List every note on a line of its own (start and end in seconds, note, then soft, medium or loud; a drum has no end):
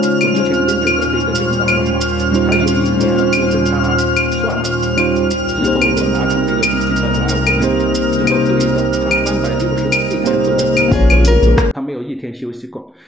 0.00 0.32 C#3 medium
0.00 0.32 G#3 medium
0.00 0.38 G#3 medium
0.00 0.34 C#4 medium
0.00 0.32 D#4 medium
0.00 0.36 D#4 medium
0.00 0.38 F4 medium
0.00 5.27 F4 medium
0.00 0.34 C5 medium
0.00 0.38 C#5 medium
0.00 10.92 F6 medium
0.00 shaker medium
0.21 claves medium
0.21 shaker soft
0.33 5.27 D#2 medium
0.33 5.27 A#2 medium
0.33 2.29 G3 medium
0.33 10.87 G3 medium
0.33 2.29 C#4 medium
0.33 5.27 C#4 medium
0.33 2.30 D#4 medium
0.33 5.27 C5 medium
0.33 shaker soft
0.38 2.31 F4 medium
0.38 2.32 C5 medium
0.54 shaker soft
0.69 shaker medium
0.87 claves medium
0.87 shaker soft
1.02 shaker soft
1.20 shaker soft
1.35 shaker medium
1.53 shaker soft
1.68 claves medium
1.68 shaker soft
1.86 shaker soft
2.01 shaker medium
2.19 shaker soft
2.32 2.48 G3 medium
2.32 2.48 C#4 medium
2.32 2.49 D#4 medium
2.32 2.49 F4 medium
2.32 2.50 C5 medium
2.32 shaker soft
2.52 claves medium
2.52 shaker soft
2.67 shaker medium
2.85 shaker soft
2.96 4.92 G3 medium
2.96 4.93 C#4 medium
2.96 4.94 D#4 medium
2.96 shaker soft
3.02 4.95 F4 medium
3.02 4.96 C5 medium
3.18 shaker soft
3.33 claves medium
3.33 shaker medium
3.51 shaker soft
3.66 shaker soft
3.84 shaker soft
3.99 shaker medium
4.17 claves medium
4.17 shaker soft
4.32 shaker soft
4.50 shaker soft
4.65 shaker medium
4.83 shaker soft
4.96 5.12 G3 medium
4.96 5.12 C#4 medium
4.96 5.12 D#4 medium
4.96 5.13 F4 medium
4.96 5.13 C5 medium
4.96 claves medium
4.96 shaker soft
5.16 shaker soft
5.31 10.88 C2 medium
5.31 10.88 C3 medium
5.31 10.88 D#4 medium
5.31 10.88 A#4 medium
5.31 shaker medium
5.49 shaker soft
5.60 7.56 A#3 medium
5.60 7.57 C4 medium
5.60 7.58 D#4 medium
5.60 shaker soft
5.66 7.59 G4 medium
5.66 7.60 C5 medium
5.82 claves medium
5.82 shaker soft
5.97 shaker medium
6.15 shaker soft
6.30 shaker soft
6.48 shaker soft
6.63 claves medium
6.63 shaker medium
6.81 shaker soft
6.96 shaker soft
7.14 shaker soft
7.29 shaker medium
7.47 claves medium
7.47 shaker soft
7.60 7.75 A#3 medium
7.60 7.76 C4 medium
7.60 7.77 D#4 medium
7.60 7.77 G4 medium
7.60 7.77 C5 medium
7.60 shaker soft
7.80 shaker soft
7.95 shaker medium
8.12 shaker soft
8.24 10.20 A#3 medium
8.24 10.21 C4 medium
8.24 10.22 D#4 medium
8.24 claves medium
8.24 shaker soft
8.29 10.23 G4 medium
8.29 10.24 C5 medium
8.46 shaker soft
8.61 shaker medium
8.78 shaker soft
8.93 shaker soft
9.11 claves medium
9.11 shaker soft
9.26 shaker medium
9.44 shaker soft
9.60 shaker soft
9.78 shaker soft
9.92 claves medium
9.92 shaker medium
10.11 shaker soft
10.24 10.39 A#3 medium
10.24 10.40 C4 medium
10.24 10.40 D#4 medium
10.24 10.41 G4 medium
10.24 10.41 C5 medium
10.24 shaker soft
10.44 shaker soft
10.59 shaker medium
10.77 claves medium
10.77 shaker soft
10.88 11.37 A#1 loud
10.88 11.71 C#3 medium
10.88 11.71 G#3 medium
10.88 11.71 A#3 medium
10.88 11.71 C#4 medium
10.88 11.71 F4 medium
10.88 kick loud
10.92 11.23 G#4 loud
10.92 11.71 G#4 medium
10.92 11.71 C#5 medium
10.92 shaker soft
11.10 claves medium
11.10 shaker soft
11.25 11.71 A#4 loud
11.25 closed hi-hat medium
11.25 shaker medium
11.42 11.54 A#1 medium
11.42 shaker soft
11.58 kick loud
11.58 cross-stick loud
11.58 shaker soft